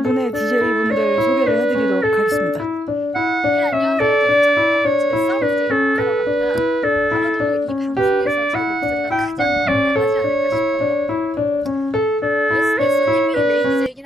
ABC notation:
X:1
M:7/8
L:1/16
Q:1/4=106
K:Bm
V:1 name="Clarinet"
z2 A4 c4 B4 | A4 z4 f4 e2 | d6 c4 B2 A2 | B6 A6 z2 |
B2 d2 f4 g2 f2 d2 | c12 z2 | z2 A4 c3- c/2 c/2 B4 |]
V:2 name="Grand piano"
A2 D2 E2 D2 E2 D2 C2 | A2 D2 E2 D2 E2 D2 C2 | A2 D2 E2 D2 E2 D2 C2 | A2 D2 E2 D2 E2 D2 C2 |
G2 D2 E2 D2 E2 D2 C2 | A2 D2 E2 D2 E2 D2 C2 | A2 D2 E2 D2 E2 D2 C2 |]